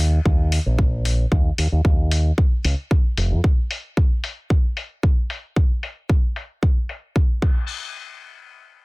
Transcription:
0.00 0.18 D#2 medium
0.25 0.58 D#2 medium
0.25 kick loud
0.52 open hi-hat loud
0.66 1.24 A#1 medium
0.79 kick loud
1.05 open hi-hat loud
1.32 1.49 D#2 medium
1.32 kick loud
1.58 1.67 D#2 medium
1.58 open hi-hat loud
1.72 1.80 D#2 medium
1.85 2.30 D#2 medium
1.85 kick loud
2.11 open hi-hat loud
2.38 kick loud
2.64 2.73 C#2 medium
2.64 open hi-hat loud
2.91 kick loud
3.17 3.33 F1 medium
3.17 open hi-hat loud
3.32 3.39 F2 medium
3.44 kick loud
3.71 open hi-hat loud
3.97 kick loud
4.24 open hi-hat loud
4.50 kick loud
4.77 open hi-hat loud
5.03 kick loud
5.30 open hi-hat loud
5.56 kick loud
5.83 open hi-hat medium
6.09 kick loud
6.36 open hi-hat loud
6.63 kick loud
6.89 open hi-hat medium
7.16 kick loud
7.42 kick loud
7.42 crash medium

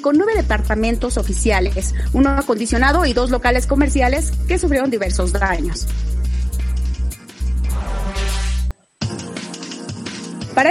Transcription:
0.34 0.74 B1 medium
0.34 cabasa soft
0.51 cabasa soft
0.64 cabasa medium
0.80 1.02 F#1 medium
0.80 cabasa soft
0.94 cabasa soft
1.09 1.40 A1 medium
1.09 cabasa soft
1.23 cabasa medium
1.39 1.77 B1 medium
1.39 cabasa soft
1.53 cabasa soft
1.69 cabasa soft
1.81 2.21 B1 medium
1.81 cabasa medium
1.98 cabasa soft
2.01 cabasa soft
2.05 cabasa soft
2.07 cabasa soft
2.10 cabasa soft
2.12 cabasa soft
2.27 2.37 B1 medium
2.41 cabasa medium
2.58 cabasa soft
2.69 3.10 B1 medium
2.69 cabasa soft
2.79 cabasa soft
2.87 cabasa soft
2.94 cabasa soft
3.00 cabasa medium
3.15 3.38 F#1 medium
3.29 cabasa soft
3.45 3.76 A1 medium
3.45 cabasa soft
3.59 cabasa medium
3.74 4.12 B1 medium
3.74 cabasa soft
3.88 cabasa soft
4.05 cabasa soft
4.16 4.57 B1 medium
4.16 cabasa medium
4.21 cabasa medium
4.25 cabasa soft
4.29 cabasa soft
4.33 cabasa soft
4.37 cabasa soft
4.40 cabasa soft
4.43 cabasa soft
4.46 cabasa soft
4.62 4.73 B1 medium
4.76 cabasa medium
4.92 cabasa soft
5.05 5.45 B1 medium
5.05 cabasa soft
5.22 cabasa soft
5.34 cabasa medium
5.51 5.73 F#1 medium
5.51 cabasa soft
5.64 cabasa soft
5.80 6.11 A1 medium
5.80 cabasa soft
5.87 cabasa medium
6.09 6.47 B1 medium
6.09 cabasa soft
6.23 cabasa soft
6.40 cabasa soft
6.46 cabasa soft
6.52 6.92 B1 medium
6.52 cabasa medium
6.69 cabasa soft
6.82 cabasa soft
6.98 7.08 B1 medium
7.11 cabasa medium
7.28 cabasa soft
7.40 7.80 B1 medium
7.40 cabasa soft
7.57 cabasa soft
7.70 cabasa medium
7.85 8.08 F#1 medium
7.85 cabasa soft
7.99 cabasa soft
8.15 8.46 A1 medium
8.15 cabasa soft
8.29 cabasa medium
8.44 8.71 B1 medium
8.44 cabasa soft
8.58 cabasa soft

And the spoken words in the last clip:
con nueve departamentos oficiales, uno acondicionado y dos locales comerciales que sufrieron diversos daños. Para